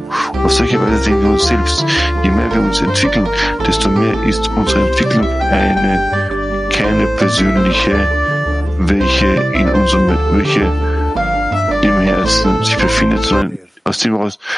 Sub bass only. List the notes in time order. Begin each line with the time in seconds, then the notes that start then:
0.33 C2
0.71 C3
0.88 C2
1.42 D2
1.79 D3
1.96 D2
2.50 G1
2.86 G2
3.04 G1
3.58 A1
3.94 A2
4.12 A1
4.66 C2
5.03 C3
5.21 C2
5.75 G1
6.12 G2
6.29 G1
6.83 A1
7.20 A2
7.37 A1
7.91 D2
8.27 D3
8.45 D2
8.99 C2
9.35 C3
9.53 C2
10.07 D2
10.43 D3
10.60 D2
11.15 G1
11.51 G2
11.68 G1
12.23 A1
12.59 A2
12.77 A1
13.31 C2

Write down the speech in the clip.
Und auf solche Weise sehen wir uns selbst. Je mehr wir uns entwickeln, desto mehr ist unsere Entwicklung eine, keine persönliche, welche in unserem, welche im Herzen sich befindet, sondern aus dem heraus,